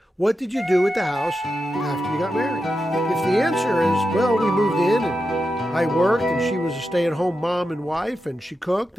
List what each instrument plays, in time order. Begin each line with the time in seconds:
0.55 quena F#5
1.14 quena A5
1.44 nylon-string guitar D3, charango A4 D5 F#5
1.74 nylon-string guitar D4 F#4 A4, charango A4 D5 F#5, quena B5
1.80 quena D6
1.86 charango D5 F#5, quena B5
2.04 nylon-string guitar A2, charango A4 D5 F#5
2.32 nylon-string guitar D4 F#4 A4, charango A4 D5 F#5, quena A5
2.48 charango D5 F#5
2.62 nylon-string guitar E3, charango E4 B4 E5 G5 B5, quena G5
2.77 quena A5
2.91 nylon-string guitar E4 G4 B4, charango E4 E5 G5 B5, quena G5
2.98 quena A5
3.05 charango E4 E5 B5, quena G5
3.22 nylon-string guitar B2, charango E4 B4 E5 G5 B5
3.51 charango E4 E5 G5 B5, nylon-string guitar E4 G4 B4, quena A5
3.66 charango E4 E5 B5
3.81 nylon-string guitar G2, charango G4 B4 D5 G5 B5
4.10 nylon-string guitar D4 G4 B4, charango B4 D5 G5 B5, quena B5
4.25 charango B4 D5 B5
4.37 nylon-string guitar D3, charango G4 B4 D5 G5 B5, quena E6
4.43 quena D6
4.53 quena D6
4.58 quena B5
4.69 nylon-string guitar D4 G4 B4, charango B4 D5 G5 B5, quena A5
4.85 charango B4 D5 B5
4.99 nylon-string guitar E2, charango E4 G4 E5 G5 B5
5.03 quena G5
5.28 nylon-string guitar E4 G4 B4, charango E4 E5 G5 B5
5.43 charango E4 E5 B5
5.58 nylon-string guitar B2, charango E4 G4 E5 G5 B5
5.89 charango E4 E5 G5 B5, nylon-string guitar E4 G4 B4
6.04 charango E4 E5 B5
6.18 nylon-string guitar E2 B2 E3 B3 G4 B4, charango E4 G4 E5 G5 B5, quena E5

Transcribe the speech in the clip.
what did you do with the house after you got married? If the answer is, well, we moved in and I worked and she was a stay at home mom and wife and she cooked